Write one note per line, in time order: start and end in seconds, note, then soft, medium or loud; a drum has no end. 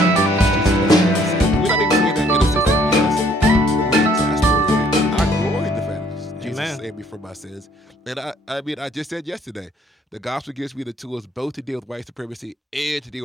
0.00 0.66 G2 medium
0.00 0.65 E3 medium
0.00 0.16 G3 medium
0.00 0.53 G3 medium
0.00 0.40 B3 medium
0.00 0.56 D4 medium
0.00 0.53 E4 medium
0.00 0.52 B4 medium
0.00 0.14 E5 medium
0.15 0.58 G2 medium
0.15 1.41 G4 medium
0.15 0.26 D5 medium
0.15 closed hi-hat medium
0.26 0.37 B4 medium
0.39 1.41 B3 medium
0.39 1.37 B4 medium
0.39 kick loud
0.39 closed hi-hat medium
0.53 0.65 D4 soft
0.53 0.65 E4 soft
0.53 0.66 B4 soft
0.64 1.28 G2 medium
0.64 1.16 E3 medium
0.64 0.87 G3 medium
0.64 0.89 D4 medium
0.64 0.89 E4 medium
0.64 0.90 B4 medium
0.64 kick medium
0.64 closed hi-hat medium
0.88 1.14 G3 medium
0.88 1.41 G3 medium
0.88 1.15 D4 medium
0.88 1.15 E4 medium
0.88 1.16 B4 medium
0.88 snare loud
0.88 closed hi-hat medium
1.15 1.42 E3 medium
1.15 1.28 G3 medium
1.15 1.29 D4 medium
1.15 1.28 E4 medium
1.15 1.27 B4 medium
1.15 closed hi-hat medium
1.28 1.40 D4 soft
1.28 1.42 E4 soft
1.28 1.41 B4 medium
1.40 2.03 D2 medium
1.40 1.79 D3 medium
1.40 1.79 A3 medium
1.40 1.79 D4 medium
1.40 1.78 F#4 medium
1.40 1.77 A4 medium
1.40 kick loud
1.40 closed hi-hat medium
1.53 kick medium
1.65 closed hi-hat medium
1.69 1.92 B5 loud
1.78 1.90 D4 soft
1.78 1.91 F#4 soft
1.78 1.91 A4 soft
1.90 2.03 D3 medium
1.90 2.03 A3 medium
1.90 2.04 D4 medium
1.90 2.04 F#4 medium
1.90 2.02 A4 medium
1.90 2.08 A5 medium
1.90 cross-stick medium
1.90 closed hi-hat medium
2.03 2.30 D4 soft
2.03 2.29 F#4 soft
2.03 2.27 A4 soft
2.08 2.17 B5 medium
2.16 2.59 D2 medium
2.16 2.29 A5 medium
2.16 closed hi-hat medium
2.28 2.56 D4 soft
2.28 2.53 F#4 soft
2.28 2.52 A4 soft
2.28 2.41 D5 medium
2.41 2.54 B4 medium
2.41 kick loud
2.41 closed hi-hat medium
2.53 2.65 D4 soft
2.53 2.67 F#4 soft
2.53 2.66 A4 soft
2.53 2.65 D5 medium
2.66 3.29 D2 medium
2.66 2.91 A3 medium
2.66 2.91 D4 medium
2.66 2.92 F#4 medium
2.66 2.93 A4 medium
2.66 2.91 D5 medium
2.66 kick medium
2.66 closed hi-hat medium
2.91 3.16 D3 medium
2.91 3.14 A3 medium
2.91 3.16 D4 medium
2.91 3.16 F#4 medium
2.91 3.17 A4 medium
2.91 cross-stick loud
2.91 closed hi-hat medium
3.16 3.29 A3 medium
3.16 3.29 D4 medium
3.16 3.29 F#4 medium
3.16 3.28 A4 medium
3.16 closed hi-hat medium
3.29 3.41 D4 soft
3.29 3.41 F#4 soft
3.29 3.42 A4 soft
3.40 4.05 D2 medium
3.40 3.79 D3 medium
3.40 3.80 A3 medium
3.40 3.80 D4 medium
3.40 3.79 F#4 medium
3.40 3.77 A4 medium
3.40 3.91 B5 medium
3.40 kick loud
3.40 closed hi-hat medium
3.55 kick medium
3.67 closed hi-hat soft
3.78 3.92 D4 soft
3.78 3.92 F#4 soft
3.78 3.92 A4 soft
3.92 4.55 D3 medium
3.92 4.55 A3 medium
3.92 4.55 D4 medium
3.92 4.56 F#4 medium
3.92 4.54 A4 medium
3.92 4.05 A5 medium
3.92 cross-stick medium
3.92 closed hi-hat medium
4.06 4.42 E5 medium
4.17 4.60 D2 medium
4.17 closed hi-hat medium
4.42 4.92 D5 medium
4.42 kick medium
4.42 closed hi-hat medium
4.55 4.67 D4 soft
4.55 4.69 F#4 soft
4.55 4.68 A4 soft
4.68 5.10 D2 medium
4.68 4.93 A3 medium
4.68 4.93 D4 medium
4.68 4.94 F#4 medium
4.68 4.94 A4 medium
4.68 closed hi-hat medium
4.92 5.19 D3 medium
4.92 5.12 A3 medium
4.92 5.19 D4 medium
4.92 5.19 F#4 medium
4.92 5.19 A4 medium
4.92 cross-stick medium
4.92 closed hi-hat medium
5.13 9.00 G3 medium
5.18 9.02 G1 medium
5.18 9.07 D4 medium
5.18 kick medium
5.18 ride medium
5.26 9.13 E4 medium
5.32 9.19 B4 medium